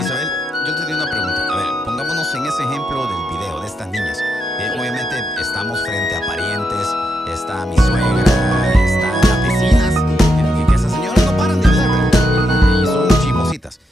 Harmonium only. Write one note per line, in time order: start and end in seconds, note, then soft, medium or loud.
0.06 1.98 D#3 medium
0.06 1.97 B3 medium
0.06 3.89 C#4 medium
0.06 5.58 F#4 medium
1.98 3.90 E3 medium
1.98 3.90 A#3 medium
3.92 5.59 D#3 medium
3.92 5.59 A3 medium
3.92 9.68 B3 medium
5.60 7.76 E3 medium
5.60 7.76 G#3 medium
5.60 7.75 G#4 medium
7.78 9.69 C#3 medium
7.78 11.61 F#3 medium
7.78 9.69 D#4 medium
9.71 13.31 D#3 medium
9.71 11.63 A#3 medium
9.71 13.32 F#4 medium
11.66 13.33 A3 medium
11.66 13.52 B3 medium
13.35 13.52 E3 medium
13.35 13.52 G#3 medium
13.35 13.52 G#4 medium